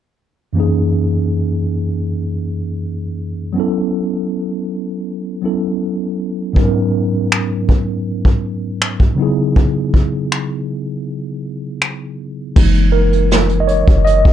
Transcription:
0.53 F#2 E3 A#3
0.57 C#4 D#4 G#4
3.53 F#3 B3 C#4
3.58 E4 A4
5.42 F#3 B3 C#4 E4 A4
6.53 G#2 F#3 B3, kick
6.57 C#4 D#4 A#4
7.32 finger snap
7.69 kick
8.25 kick
8.82 finger snap
9.00 kick
9.15 C#3 F#3 B3
9.20 D#4 E4 G#4
9.56 kick
9.94 kick
10.32 finger snap
11.82 finger snap
12.56 F#1 E3 G#3 A#3 D#4, kick, crash
12.75 closed hi-hat
12.92 A#4
13.13 closed hi-hat
13.31 snare, closed hi-hat
13.49 closed hi-hat
13.60 D#5
13.67 C#5, closed hi-hat
13.87 F#1, kick, closed hi-hat
14.05 D#5, closed hi-hat
14.25 F#1, kick

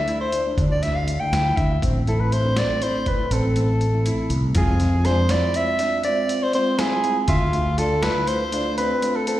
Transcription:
Already playing: A3 D4 E4 E5
0.08 E4, closed hi-hat
0.21 C5
0.32 D4, closed hi-hat
0.46 A3 D4 E4
0.57 D2 D4, kick, closed hi-hat
0.72 D5
0.83 A3 D4 E4 E5, snare, closed hi-hat
0.95 F5
1.08 closed hi-hat
1.20 A3 D4 E4 G5
1.32 D2 E4, snare, closed hi-hat
1.56 D2 E5, kick, closed hi-hat
1.82 A1 C4, kick, closed hi-hat
2.07 A3 C4 E4 A4, closed hi-hat
2.20 B4
2.31 A3 C4 E4 C5, closed hi-hat
2.44 A3 C4 D4
2.57 C4 D5, snare, closed hi-hat
2.82 E4 C5, closed hi-hat
3.06 C4 B4, kick, closed hi-hat
3.18 A3 C4 E4
3.31 A1 C4 A4, closed hi-hat
3.56 A3 C4 E4, closed hi-hat
3.81 closed hi-hat
3.93 A3 C4 E4
4.06 E4, closed hi-hat
4.30 C2, closed hi-hat
4.55 F2 G#3 C4 F4 G#4, kick, closed hi-hat
4.80 snare, closed hi-hat
5.05 G#3 C4 D4 F4 C5, snare, closed hi-hat
5.29 E4 D5, snare, closed hi-hat
5.54 G#3 C4 F4 E5, closed hi-hat
5.79 D4, snare, closed hi-hat
6.04 G#3 C4 F4 D5, closed hi-hat
6.29 closed hi-hat
6.43 C5
6.53 G#3 C4 F4 C5, closed hi-hat
6.79 E4 G#4, snare, closed hi-hat
7.02 G#3 C4 F4, closed hi-hat
7.28 D2 F4 E5, kick, closed hi-hat
7.53 A3 D4 F4, closed hi-hat
7.78 D4 A4, closed hi-hat
8.02 A3 D4 E4 F4 B4, snare, closed hi-hat
8.27 C5, closed hi-hat
8.52 A3 D4 F4, closed hi-hat
8.78 C4 B4, closed hi-hat
9.02 A3 D4 F4, closed hi-hat
9.16 A4
9.27 C4 A4, closed hi-hat

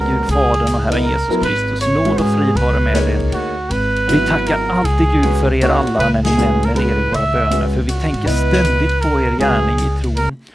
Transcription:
Already playing: C#2 G#3 B3 C#4 F#4 A#4
0.28 C#2 G#4, ride
0.54 ride
0.67 hi-hat pedal, ride
0.90 B3 E4 A#4 D#5, ride
1.04 A#4
1.29 F#3 B3 E4 A#4, muted upright bass stroke
1.41 G#1 B4, ride
1.81 C#5, hi-hat pedal, ride
2.05 G#3 C#4 F#4 B4, ride
2.18 G#2 G#4, ride
2.55 C#2 B4, ride
2.94 A#3 D#4 G#4 C#5, snare, hi-hat pedal, ride
3.19 kick, ride
3.32 D2 F#4, ride
3.70 G#1 B4, ride
3.96 ride
4.08 F#3 B3 E4 B4, hi-hat pedal, ride
4.46 A#4, ride
4.83 C#2 G#4, ride
5.23 G#3 C#4 F#4 B4, ride
5.61 A#3 D#4 F#4 G#4 C#5, hi-hat pedal, ride
5.86 muted upright bass stroke, ride
5.98 C#2 B4, ride
6.24 G#4, snare, ride
6.37 G#3 C#4 F#4 B4, hi-hat pedal
6.63 A#4, ride
6.74 G#3 C#4 F#4 G#4 A#4 B4, ride
7.12 C#2 E5, ride
7.50 G#3 C#4 F#4 B4, hi-hat pedal, ride
7.88 F#4, hi-hat pedal, ride
8.13 G#2, ride
8.26 C#2 B3 E4 B4 D#5, ride
8.52 snare
8.65 hi-hat pedal, ride
8.89 ride
9.01 A#4, ride
9.38 C#2 G#3 C#4 F#4 G#4 B4, ride
9.78 hi-hat pedal, ride
10.04 ride
10.16 A#4, ride

